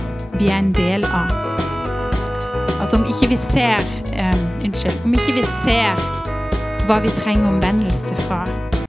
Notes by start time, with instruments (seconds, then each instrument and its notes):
Already playing: fingered electric bass A1, grand piano A2 B3 E4 A4 B4
0.19 closed hi-hat
0.32 fingered electric bass B1, grand piano B3 E4 A4 B4
0.47 fingered electric bass E2, snare, closed hi-hat
0.74 fingered electric bass G#2, grand piano G#2 B3 E4 G#4 B4, tenor saxophone G#4, kick, closed hi-hat
1.02 fingered electric bass B1, tenor saxophone F#4, snare, closed hi-hat
1.30 fingered electric bass G#2, tenor saxophone E4, clean electric guitar F#4 D#5, kick, closed hi-hat
1.43 grand piano B3 E4 G#4 B4, clean electric guitar E4 C#5
1.57 fingered electric bass F#1, clean electric guitar D#4 B4, snare, closed hi-hat
1.71 clean electric guitar B3 G#4
1.84 fingered electric bass G1, grand piano B3 E4 G#4 B4, tenor saxophone B3, clean electric guitar F#4, closed hi-hat
1.99 clean electric guitar G#3 E4
2.12 fingered electric bass G#1, grand piano G#2 B3 D#4 G#4 B4, kick, snare, closed hi-hat
2.40 closed hi-hat
2.53 fingered electric bass B1, grand piano B3 D#4 G#4 B4
2.68 fingered electric bass D#2, snare, closed hi-hat
2.81 clean electric guitar F#4 D#5
2.94 fingered electric bass G#2, grand piano B3 D#4 G#4 B4, clean electric guitar C#5, kick, closed hi-hat
3.09 clean electric guitar D#4 B4
3.22 fingered electric bass B1, grand piano B2 B3 D#4 F#4 B4, clean electric guitar G#4, kick, snare, closed hi-hat
3.36 clean electric guitar A3 F#4
3.50 fingered electric bass B2, kick, closed hi-hat
3.63 grand piano B3 D#4 F#4 B4
3.77 fingered electric bass G1, grand piano A4, snare, closed hi-hat
3.91 grand piano B4
4.05 fingered electric bass G#1, grand piano C#5, closed hi-hat
4.19 grand piano D#5
4.31 fingered electric bass A1, grand piano A2 B3 E4 A4 B4, kick, snare, closed hi-hat
4.60 closed hi-hat
4.72 fingered electric bass B1, grand piano B3 E4 A4 B4
4.87 fingered electric bass E2, snare, closed hi-hat
5.14 grand piano G#2 B3 E4 G#4 B4, fingered electric bass G#2, tenor saxophone G#4, kick, closed hi-hat
5.29 closed hi-hat
5.42 fingered electric bass B1, tenor saxophone F#4, snare, closed hi-hat
5.70 fingered electric bass G#2, tenor saxophone E4, kick, closed hi-hat
5.83 grand piano B3 E4 G#4 B4
5.97 fingered electric bass F#1, snare, closed hi-hat
6.12 snare
6.25 fingered electric bass G1, grand piano B3 E4 G#4 B4, tenor saxophone D#4, closed hi-hat
6.52 fingered electric bass G#1, grand piano G#2 B3 D#4 G#4 B4, kick, snare, closed hi-hat
6.79 kick, closed hi-hat
6.93 fingered electric bass A1, grand piano B3 D#4 G#4 B4
7.07 snare, closed hi-hat
7.21 clean electric guitar F#4 D#5
7.35 fingered electric bass B1, grand piano B3 D#4 G#4 B4, clean electric guitar C#5, kick, closed hi-hat
7.49 fingered electric bass D#2, clean electric guitar D#4 B4
7.62 fingered electric bass B1, grand piano B2 B3 D#4 F#4 B4, clean electric guitar B3 G#4, kick, snare, closed hi-hat
7.77 clean electric guitar A3 F#4
7.90 fingered electric bass B2, kick, closed hi-hat
8.03 grand piano B3 D#4 F#4 B4
8.18 fingered electric bass G1, snare, closed hi-hat
8.45 fingered electric bass G#1, grand piano B3 D#4 F#4 B4, closed hi-hat
8.72 fingered electric bass A1, baritone saxophone A2, grand piano A2 B3 E4 A4 B4, kick, snare, closed hi-hat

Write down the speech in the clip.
vi er en del av. Altså om ikke vi ser um, Unnskyld. Om ikke vi ser hva vi trenger omvendelse fra,